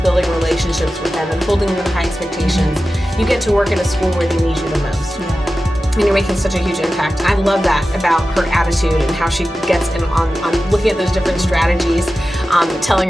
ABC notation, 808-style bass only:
X:1
M:4/4
L:1/16
Q:"Swing 16ths" 1/4=166
K:Bm
V:1 name="808-style bass" clef=bass
B,,,4 F,,,2 F,,, z B,,, z6 z | E,, z3 B,,,2 E,,, z3 B,,,4 E,,2- | E,,4 B,,,2 E,,, z E,, z B,,,2 E,,4 | B,,, z3 F,,,2 F,,, z3 F,,,4 B,,,2- |
B,,,4 F,,,2 F,,, z B,,, z6 z | A,,, z3 E,,,2 E,,, z3 E,,,4 A,,,2- | A,,,4 E,,,2 E,,, z4 A,,,3 E,,,2 | B,,, z3 F,,,2 F,,, z3 F,,,4 B,,,2- |
B,,,4 F,,,2 F,,, z B,,, z6 z |]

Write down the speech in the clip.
building relationships with them and holding them to high expectations, mm-hmm. you get to work at a school where they need you the most Yeah. And you're making such a huge impact. I love that about her attitude and how she gets in on, on looking at those different Mm-hmm. strategies, um, telling